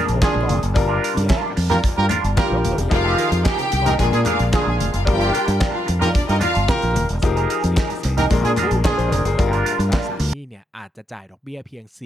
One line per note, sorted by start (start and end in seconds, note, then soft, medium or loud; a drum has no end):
0.00 0.73 A#2 medium
0.00 0.74 G#3 medium
0.00 0.11 D4 medium
0.00 0.73 D4 medium
0.00 0.75 A#4 medium
0.07 0.20 A#1 medium
0.07 muted clean electric guitar stroke medium
0.07 closed hi-hat soft
0.21 0.60 D4 loud
0.21 0.60 F4 loud
0.21 0.60 G#4 loud
0.21 muted clean electric guitar stroke soft
0.21 kick loud
0.21 snare loud
0.21 clap loud
0.21 high conga medium
0.34 0.46 A#1 medium
0.34 muted clean electric guitar stroke soft
0.49 0.60 F1 loud
0.49 closed hi-hat medium
0.49 high conga medium
0.61 0.76 F#1 medium
0.61 muted clean electric guitar stroke soft
0.61 closed hi-hat soft
0.74 0.98 G1 loud
0.74 2.33 G3 medium
0.74 2.34 D4 medium
0.74 2.34 F4 medium
0.74 2.35 A#4 medium
0.74 muted clean electric guitar stroke soft
0.74 kick loud
0.74 closed hi-hat medium
0.74 muted conga medium
0.88 1.00 D4 medium
0.88 1.01 F4 medium
0.88 1.02 A#4 medium
1.01 1.15 D4 medium
1.01 1.15 F4 medium
1.01 1.14 A#4 medium
1.01 closed hi-hat medium
1.15 1.28 G2 medium
1.15 muted clean electric guitar stroke medium
1.15 closed hi-hat medium
1.29 1.49 D4 medium
1.29 1.43 F4 medium
1.29 1.42 A#4 loud
1.29 kick loud
1.29 snare loud
1.29 clap loud
1.29 high conga medium
1.43 muted clean electric guitar stroke soft
1.56 1.79 F2 medium
1.56 muted clean electric guitar stroke soft
1.56 open hi-hat medium
1.70 1.84 D4 medium
1.70 1.79 F4 medium
1.70 1.83 F4 medium
1.70 1.79 G4 medium
1.70 1.83 A#4 medium
1.70 1.79 A#4 loud
1.70 snare soft
1.70 closed hi-hat soft
1.70 low conga medium
1.83 kick loud
1.83 closed hi-hat medium
1.83 muted conga medium
1.96 2.08 G2 medium
1.96 2.06 F4 medium
1.96 2.06 G4 medium
1.96 2.06 A#4 medium
1.96 muted clean electric guitar stroke medium
2.09 2.27 D4 medium
2.09 2.23 F4 medium
2.09 2.22 A#4 loud
2.09 clap medium
2.09 closed hi-hat medium
2.09 low conga medium
2.24 2.35 G1 medium
2.24 muted clean electric guitar stroke medium
2.24 closed hi-hat soft
2.36 2.91 G3 medium
2.36 2.91 D4 medium
2.36 2.91 F4 medium
2.36 2.76 F4 loud
2.36 2.76 G4 medium
2.36 2.90 G4 medium
2.36 2.76 A#4 loud
2.36 muted clean electric guitar stroke soft
2.36 kick loud
2.36 snare loud
2.36 clap loud
2.36 high conga medium
2.50 2.62 A#1 medium
2.50 muted clean electric guitar stroke medium
2.64 2.76 D#1 medium
2.64 closed hi-hat medium
2.64 high conga medium
2.78 2.89 E1 medium
2.78 muted clean electric guitar stroke soft
2.78 closed hi-hat medium
2.90 3.14 F1 loud
2.90 3.96 F3 medium
2.90 3.97 D#4 medium
2.90 3.42 F4 loud
2.90 3.97 G4 medium
2.90 3.97 G#4 medium
2.90 3.98 A#4 medium
2.90 3.42 F5 loud
2.90 muted clean electric guitar stroke soft
2.90 kick loud
2.90 closed hi-hat medium
2.90 muted conga medium
3.04 3.16 D#4 medium
3.04 3.17 G#4 medium
3.04 3.18 A#4 medium
3.17 3.31 D#4 medium
3.17 3.31 G#4 medium
3.17 3.30 A#4 medium
3.17 closed hi-hat medium
3.31 3.43 F2 loud
3.31 muted clean electric guitar stroke soft
3.31 closed hi-hat medium
3.44 3.62 D#4 medium
3.44 3.96 G4 loud
3.44 3.58 G#4 loud
3.44 3.57 A#4 loud
3.44 3.96 G5 loud
3.44 kick loud
3.44 snare loud
3.44 clap loud
3.44 high conga medium
3.58 muted clean electric guitar stroke medium
3.58 closed hi-hat soft
3.72 3.95 C2 medium
3.72 muted clean electric guitar stroke soft
3.72 closed hi-hat medium
3.86 3.94 D#4 medium
3.86 4.00 D#4 medium
3.86 3.94 G4 medium
3.86 3.99 G#4 medium
3.86 3.94 A#4 loud
3.86 3.99 A#4 medium
3.86 snare soft
3.86 closed hi-hat medium
3.86 low conga medium
3.98 4.11 A#1 loud
3.98 5.04 A#2 medium
3.98 5.05 G#3 medium
3.98 5.04 D4 medium
3.98 4.10 G#4 loud
3.98 5.06 A#4 medium
3.98 4.10 G#5 loud
3.98 kick medium
3.98 closed hi-hat medium
3.98 muted conga soft
4.12 4.24 A#2 loud
4.12 4.21 D4 medium
4.12 4.21 F4 medium
4.12 4.23 G#4 medium
4.12 4.21 G#4 medium
4.12 4.23 G#5 medium
4.12 muted clean electric guitar stroke medium
4.12 closed hi-hat soft
4.26 4.43 D4 medium
4.26 4.47 F4 medium
4.26 4.39 G#4 loud
4.26 4.38 A#4 loud
4.26 4.47 F5 loud
4.26 clap medium
4.26 closed hi-hat medium
4.26 low conga medium
4.39 4.51 A#1 medium
4.39 muted clean electric guitar stroke medium
4.39 closed hi-hat soft
4.52 4.91 D4 medium
4.52 4.63 F4 medium
4.52 4.91 F4 medium
4.52 4.91 G#4 loud
4.52 4.64 F5 medium
4.52 muted clean electric guitar stroke soft
4.52 kick loud
4.52 snare loud
4.52 clap loud
4.52 high conga medium
4.66 4.78 A#1 medium
4.66 4.77 G#4 medium
4.66 4.77 G#5 medium
4.66 muted clean electric guitar stroke soft
4.79 4.92 F1 medium
4.79 4.91 F4 medium
4.79 4.91 F5 medium
4.79 closed hi-hat medium
4.79 high conga medium
4.92 5.07 F#1 medium
4.92 5.04 F4 medium
4.92 5.04 F5 loud
4.92 muted clean electric guitar stroke soft
4.92 closed hi-hat soft
5.05 5.30 G1 loud
5.05 7.18 G3 medium
5.05 7.18 D4 medium
5.05 7.19 F4 medium
5.05 5.57 G4 loud
5.05 7.20 A#4 medium
5.05 5.57 G5 loud
5.05 muted clean electric guitar stroke medium
5.05 kick loud
5.05 closed hi-hat medium
5.05 muted conga medium
5.19 5.32 D4 medium
5.19 5.32 F4 medium
5.19 5.33 A#4 medium
5.19 closed hi-hat soft
5.33 5.47 D4 medium
5.33 5.46 F4 medium
5.33 5.45 A#4 medium
5.33 closed hi-hat medium
5.46 5.59 G2 loud
5.46 muted clean electric guitar stroke soft
5.46 closed hi-hat medium
5.60 5.78 D4 medium
5.60 5.73 F4 medium
5.60 5.72 A#4 loud
5.60 kick loud
5.60 snare loud
5.60 clap loud
5.60 high conga medium
5.73 5.85 F4 medium
5.73 5.85 F5 medium
5.73 muted clean electric guitar stroke soft
5.86 6.11 F2 medium
5.86 muted clean electric guitar stroke soft
5.86 closed hi-hat medium
5.99 6.15 D4 soft
5.99 6.12 D#4 medium
5.99 6.14 F4 medium
5.99 6.10 F4 medium
5.99 6.10 G4 medium
5.99 6.14 A#4 medium
5.99 6.10 A#4 loud
5.99 6.12 D#5 medium
5.99 snare soft
5.99 closed hi-hat soft
5.99 low conga medium
6.14 6.26 D4 medium
6.14 6.26 D5 loud
6.14 kick loud
6.14 closed hi-hat medium
6.14 muted conga medium
6.27 6.40 G2 loud
6.27 6.39 D#4 medium
6.27 6.37 F4 medium
6.27 6.37 G4 medium
6.27 6.37 A#4 medium
6.27 6.39 D#5 loud
6.27 muted clean electric guitar stroke soft
6.27 closed hi-hat soft
6.40 6.58 D4 medium
6.40 6.54 F4 medium
6.40 6.64 F4 loud
6.40 6.53 A#4 loud
6.40 6.63 F5 loud
6.40 clap medium
6.40 closed hi-hat medium
6.40 low conga medium
6.54 6.67 G1 medium
6.54 muted clean electric guitar stroke medium
6.54 closed hi-hat soft
6.68 7.07 F4 loud
6.68 7.07 G4 loud
6.68 7.07 A#4 loud
6.68 muted clean electric guitar stroke soft
6.68 kick loud
6.68 snare loud
6.68 clap loud
6.68 high conga medium
6.81 6.94 A#1 medium
6.81 muted clean electric guitar stroke soft
6.81 closed hi-hat soft
6.95 7.07 D#1 medium
6.95 closed hi-hat medium
6.95 high conga medium
7.08 7.21 E1 medium
7.08 muted clean electric guitar stroke soft
7.08 closed hi-hat soft
7.22 7.45 F1 loud
7.22 8.28 F3 medium
7.22 8.29 D#4 medium
7.22 8.29 G4 medium
7.22 8.29 G#4 medium
7.22 8.30 A#4 medium
7.22 muted clean electric guitar stroke soft
7.22 kick loud
7.22 closed hi-hat medium
7.22 muted conga medium
7.36 7.48 D#4 medium
7.36 7.48 G#4 medium
7.36 7.49 A#4 medium
7.36 closed hi-hat soft
7.49 7.63 D#4 medium
7.49 7.63 G#4 medium
7.49 7.62 A#4 medium
7.49 closed hi-hat medium
7.63 7.75 F2 loud
7.63 muted clean electric guitar stroke soft
7.63 closed hi-hat medium
7.76 7.94 D#4 loud
7.76 7.90 G#4 medium
7.76 7.89 A#4 medium
7.76 kick loud
7.76 snare loud
7.76 clap loud
7.76 high conga medium
7.90 muted clean electric guitar stroke soft
7.90 closed hi-hat soft
8.03 8.27 C2 loud
8.03 muted clean electric guitar stroke soft
8.03 closed hi-hat medium
8.17 8.26 D#4 medium
8.17 8.32 D#4 medium
8.17 8.26 G4 medium
8.17 8.31 G#4 medium
8.17 8.31 A#4 medium
8.17 8.26 A#4 medium
8.17 snare soft
8.17 closed hi-hat soft
8.17 low conga medium
8.30 8.42 A#1 loud
8.30 9.36 A#2 medium
8.30 9.37 G#3 medium
8.30 9.37 D4 medium
8.30 8.85 A#4 medium
8.30 kick loud
8.30 closed hi-hat medium
8.30 muted conga medium
8.44 8.56 A#2 medium
8.44 8.53 D4 medium
8.44 8.53 F4 medium
8.44 8.53 G#4 medium
8.44 muted clean electric guitar stroke medium
8.44 closed hi-hat soft
8.57 8.75 D4 medium
8.57 8.71 G#4 loud
8.57 8.70 A#4 loud
8.57 clap medium
8.57 closed hi-hat medium
8.57 low conga medium
8.71 8.82 A#1 medium
8.71 muted clean electric guitar stroke medium
8.71 closed hi-hat soft
8.84 9.23 D4 loud
8.84 9.23 F4 loud
8.84 9.23 G#4 loud
8.84 8.98 D5 medium
8.84 muted clean electric guitar stroke soft
8.84 kick loud
8.84 snare loud
8.84 clap loud
8.84 high conga medium
8.97 9.10 A#1 medium
8.97 9.11 C5 medium
8.97 muted clean electric guitar stroke medium
8.97 closed hi-hat soft
9.12 9.23 F1 medium
9.12 9.25 A#4 medium
9.12 closed hi-hat medium
9.12 high conga medium
9.25 9.36 F#1 medium
9.25 9.51 G#4 medium
9.25 muted clean electric guitar stroke soft
9.25 closed hi-hat soft
9.37 9.61 G1 loud
9.37 10.34 G3 medium
9.37 10.34 D4 medium
9.37 10.34 F4 medium
9.37 10.34 A#4 medium
9.37 kick loud
9.37 closed hi-hat medium
9.37 muted conga medium
9.52 9.64 D4 medium
9.52 9.64 F4 medium
9.52 9.65 A#4 loud
9.52 closed hi-hat soft
9.65 9.79 D4 medium
9.65 9.79 F4 medium
9.65 9.78 A#4 medium
9.65 closed hi-hat medium
9.65 muted conga soft
9.79 9.90 G2 loud
9.79 muted clean electric guitar stroke soft
9.79 closed hi-hat soft
9.92 10.10 D4 medium
9.92 10.06 F4 medium
9.92 10.05 A#4 loud
9.92 kick loud
9.92 snare loud
9.92 clap loud
9.92 high conga medium
10.06 muted clean electric guitar stroke medium
10.19 10.34 D2 medium
10.19 muted clean electric guitar stroke soft
10.19 open hi-hat medium